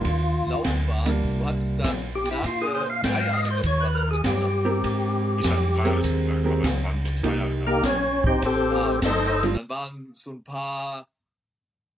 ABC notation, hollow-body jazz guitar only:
X:1
M:4/4
L:1/8
Q:"Swing" 1/4=100
K:Abmix
V:1 name="Hollow-body jazz guitar"
z3 [=G,B,=D]3 z2 | z6 z [C=GB]- | [C=GB]2 z [A,CGB]2 [A,CGB] z2 | [B,E=G] z6 [=G,=DF] |]